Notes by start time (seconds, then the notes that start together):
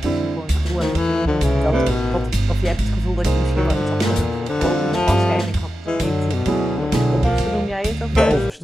0.02 F2 D3 G3 C4 E4, kick, ride
0.49 D2, kick, hi-hat pedal, ride
0.65 snare
0.80 D#3 F3, snare
0.95 E2 E3 A3, kick, ride
1.26 D3 F3, kick
1.41 C2 C#3 E3, kick, hi-hat pedal, ride
1.72 C3 E3 A3 D4 G4 B4
1.86 A1 B2 D#3, kick, ride
2.32 G1, kick, hi-hat pedal, ride
2.64 snare
2.79 G#1, kick, ride
3.24 C2 A#3 D#4 G#4 C5, kick, hi-hat pedal, ride
3.56 D#3 F#3
3.70 G2 D3 F3, kick, ride
4.00 A#2 D3, snare, ride
4.15 E2, hi-hat pedal
4.46 D3 F3, ride
4.61 F2 G3 C4 F4 A4, kick, ride
4.92 F3 A3, snare
5.08 G2 G3 C4 F4 G4, kick, hi-hat pedal, ride
5.38 snare
5.54 E2, kick, ride
5.86 E3 G#3
6.00 F#2 D3 F#3, kick, hi-hat pedal, ride
6.30 B2 D3, ride
6.46 D2 F#3 B3 E4 G#4, kick, ride
6.77 D3 F#3
6.92 B1 F#3 B3 E4 G#4, kick, snare, hi-hat pedal, ride
7.23 F3 A#3, kick, ride
7.38 D#2, kick, ride
7.70 muted upright bass stroke
7.84 D2, kick, hi-hat pedal, ride
8.15 A3 C4, kick, ride
8.31 A#1 G3 A#3, kick, ride